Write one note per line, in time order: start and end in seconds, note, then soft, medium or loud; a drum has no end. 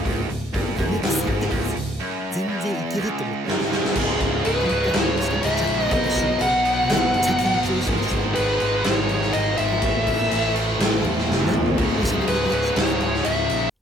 0.05 0.28 C#1 medium
0.05 0.28 C#2 loud
0.05 kick medium
0.05 open hi-hat medium
0.29 0.52 C#1 medium
0.29 0.48 C#2 medium
0.29 open hi-hat soft
0.54 0.77 G1 medium
0.54 0.77 G2 medium
0.54 kick medium
0.54 open hi-hat medium
0.78 1.01 F#1 medium
0.78 1.01 F#2 loud
0.78 kick medium
0.78 open hi-hat soft
1.02 1.25 C#1 medium
1.02 1.22 C#2 medium
1.02 snare loud
1.02 open hi-hat medium
1.26 1.50 G#1 medium
1.26 1.50 G#2 medium
1.26 kick medium
1.26 open hi-hat soft
1.40 snare soft
1.51 1.74 C#1 medium
1.51 1.74 C#2 medium
1.51 kick medium
1.51 open hi-hat medium
1.75 1.98 C#1 medium
1.75 1.95 C#2 medium
1.75 open hi-hat medium
2.00 2.48 F#2 medium
2.48 2.97 E2 medium
2.98 3.45 C#2 medium
3.45 3.69 F#2 medium
3.45 snare medium
3.60 snare medium
3.69 3.93 E2 medium
3.69 snare medium
3.84 snare medium
3.93 4.19 C#1 medium
3.93 4.66 C#2 medium
3.93 4.67 G#2 loud
3.93 4.66 C#3 loud
3.93 5.90 G#3 loud
3.93 5.90 E4 loud
3.93 kick loud
3.93 crash loud
3.93 crash medium
4.20 4.44 C#1 medium
4.20 kick medium
4.20 crash medium
4.45 4.68 C#1 medium
4.45 4.94 B4 medium
4.45 crash medium
4.68 4.93 C#1 medium
4.68 5.89 C#2 medium
4.68 5.90 G#2 medium
4.68 5.89 C#3 medium
4.68 crash medium
4.94 5.40 C#1 medium
4.94 5.40 C#5 medium
4.94 snare loud
4.94 crash medium
5.17 crash medium
5.43 5.66 C#1 medium
5.43 5.82 E5 medium
5.43 crash medium
5.67 5.90 A#1 medium
5.67 crash medium
5.82 5.93 D#5 medium
5.89 6.38 B1 medium
5.89 6.62 B2 medium
5.89 6.63 F#3 loud
5.89 6.63 B3 loud
5.89 7.86 D#4 loud
5.89 7.86 F#4 loud
5.89 7.86 B4 loud
5.89 kick loud
5.89 crash medium
5.93 6.42 D#5 loud
6.16 kick medium
6.16 crash medium
6.40 6.87 B1 medium
6.40 7.59 F#5 medium
6.40 crash medium
6.63 7.85 B2 medium
6.63 7.86 F#3 medium
6.63 7.85 B3 medium
6.63 crash medium
6.89 7.12 B1 medium
6.89 snare loud
6.89 crash medium
7.13 7.37 F#1 medium
7.13 crash medium
7.37 7.61 A1 medium
7.37 crash medium
7.62 7.86 F#1 medium
7.62 crash medium
7.85 8.10 G#1 medium
7.85 8.58 G#2 loud
7.85 8.59 D#3 medium
7.85 9.81 B3 loud
7.85 9.81 D#4 loud
7.85 9.81 G#4 loud
7.85 kick loud
7.85 crash medium
7.89 8.58 G#3 loud
8.11 8.35 G#1 medium
8.11 kick medium
8.11 crash medium
8.35 8.60 G#1 medium
8.35 8.81 B4 medium
8.35 crash medium
8.59 8.84 G#1 medium
8.59 9.81 G#2 medium
8.59 9.81 D#3 medium
8.59 9.80 G#3 medium
8.59 crash medium
8.84 9.32 G#1 medium
8.84 9.35 C#5 loud
8.84 snare loud
8.84 crash medium
9.09 crash medium
9.22 snare soft
9.33 9.58 G#1 medium
9.33 9.56 D#5 loud
9.33 crash medium
9.58 9.82 G#1 medium
9.58 10.52 E5 loud
9.58 crash medium
9.81 10.29 A1 medium
9.81 10.54 A2 medium
9.81 10.56 E3 loud
9.81 10.53 A3 medium
9.81 11.77 C#4 loud
9.81 11.77 E4 loud
9.81 11.77 A4 loud
9.81 kick loud
9.81 crash medium
10.07 kick medium
10.07 crash medium
10.31 10.78 A1 medium
10.31 crash medium
10.54 11.75 A2 medium
10.54 11.77 E3 medium
10.54 11.76 A3 medium
10.54 crash medium
10.79 11.03 A1 medium
10.79 snare loud
10.79 crash medium
11.04 11.28 E2 medium
11.04 crash medium
11.18 snare soft
11.28 11.52 F#1 medium
11.28 snare medium
11.41 high tom medium
11.53 11.77 E2 medium
11.53 mid tom loud
11.66 floor tom medium
11.75 12.02 C#1 medium
11.75 12.49 C#2 medium
11.75 12.50 G#2 medium
11.75 12.48 C#3 medium
11.75 13.70 G#3 loud
11.75 13.70 E4 loud
11.75 kick loud
11.75 crash medium
12.03 12.26 C#1 medium
12.03 kick medium
12.03 crash medium
12.26 12.50 C#1 medium
12.26 12.76 B4 medium
12.26 crash medium
12.49 12.74 C#1 medium
12.49 13.70 G#2 medium
12.49 13.70 C#3 medium
12.49 crash medium
12.54 13.70 C#2 medium
12.76 13.23 C#1 medium
12.76 13.27 C#5 medium
12.76 snare loud
12.76 crash medium
13.00 crash medium
13.14 snare soft
13.24 13.49 C#1 loud
13.24 13.70 E5 medium
13.24 crash medium
13.49 13.70 A#1 loud
13.49 crash medium